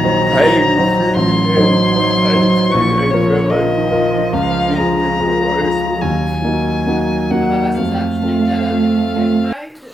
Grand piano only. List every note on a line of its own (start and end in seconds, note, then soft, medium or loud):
0.00 1.19 A#1 medium
0.00 0.04 F#3 medium
0.00 0.37 F#3 soft
0.00 0.04 D#4 medium
0.00 0.37 D#4 soft
0.00 0.05 C5 medium
0.05 0.38 C5 medium
0.42 0.75 F#3 medium
0.42 0.75 D#4 medium
0.42 0.75 C5 medium
0.78 1.13 F#3 medium
0.78 1.13 D#4 medium
0.78 1.13 C5 medium
1.16 1.54 A1 medium
1.56 1.92 F#3 medium
1.56 1.92 D#4 medium
1.56 1.92 C5 medium
1.95 2.30 F#3 medium
1.95 2.31 D#4 medium
1.95 2.31 C5 medium
2.35 2.69 F#3 medium
2.35 2.69 D#4 medium
2.35 2.70 C5 medium
2.74 3.11 A#1 medium
3.13 3.47 F3 medium
3.13 3.47 F4 soft
3.13 3.47 A#4 medium
3.51 3.86 F3 medium
3.51 3.86 F4 soft
3.51 3.87 A#4 medium
3.91 4.29 F3 medium
3.91 4.29 F4 medium
3.91 4.30 A#4 medium
4.33 4.76 C#2 medium
4.77 5.15 F3 medium
4.77 5.15 F4 soft
4.77 5.15 G#4 medium
5.20 5.56 F3 soft
5.20 5.56 F4 soft
5.20 5.57 G#4 soft
5.61 5.98 F3 soft
5.61 5.98 F4 soft
5.61 5.98 G#4 soft
6.02 6.42 D#2 medium
6.44 6.83 A#3 soft
6.44 6.83 D#4 soft
6.44 6.83 F#4 soft
6.86 7.27 A#3 soft
6.86 7.27 D#4 soft
6.86 7.28 F#4 soft
7.31 7.73 A#3 soft
7.31 7.73 D#4 soft
7.31 7.73 F#4 soft
7.77 8.22 F2 soft
8.23 8.66 A3 soft
8.23 8.66 C4 soft
8.23 8.66 F4 soft
8.70 9.12 A3 soft
8.70 9.12 C4 soft
8.70 9.12 F4 soft
9.16 9.53 A3 soft
9.16 9.53 C4 soft
9.16 9.53 F4 soft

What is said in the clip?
Fallgefühl ein anderes, als wenn man nur mit, mit einem Rollstuhl umfliegt. Ja. Aber was ist anstrengender dann, mit dem Handbike